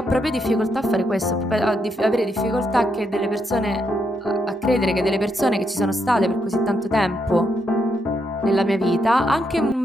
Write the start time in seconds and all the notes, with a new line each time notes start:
0.07 D2
0.44 A3 A#3 F4 G4
0.84 A3 A#3 F4 G4
1.22 F2 F3
1.60 G#3 D#4 F4 G4
1.98 G#3 D#4 F4 G4
2.36 C2
2.75 G#3 D#4 F4 G4
3.12 G#3 D#4 F4 G4
3.50 C2
3.88 G#3 D#4 F4 G4
4.25 G#3 D#4 F4 G4
4.63 C2 C3
5.00 G#3 D#4 F4 G4
5.39 G#3 D#4 F4 G4
5.77 G2
6.15 A3 A#3 F4 G4
6.53 A3 A#3 F4 G4
6.91 D2
7.30 A3 A#3 F4 G4
7.68 A3 A#3 F4 G4
8.05 D2
8.43 A3 A#3 F4 G4
8.81 A3 A#3 F4 G4
9.19 D2
9.57 A3 A#3 F4 G4